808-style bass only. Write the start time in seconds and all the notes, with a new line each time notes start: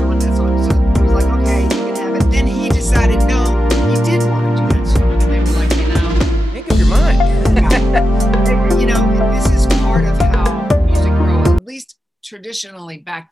Already playing: C2
0.70 C2
0.95 C2
2.20 C2
2.70 A#1
2.96 A#1
3.83 A#2
4.71 A#1
4.96 A#1
5.95 A#1
6.70 F1
7.45 F1
9.45 F1
10.20 F1
10.70 D#2
11.45 D#2